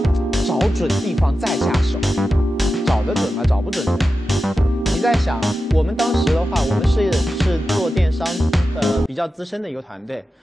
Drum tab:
HH |--o---o---o---o-|--o---o---o---o-|--o---o---o---o-|--o---o---o---o-|
SD |----o-------o---|---oo-------o---|----o-------o---|---oo-------o---|
BD |o---o---o---o---|o---o---o---o---|o---o---o---o---|o-o-o---o---o---|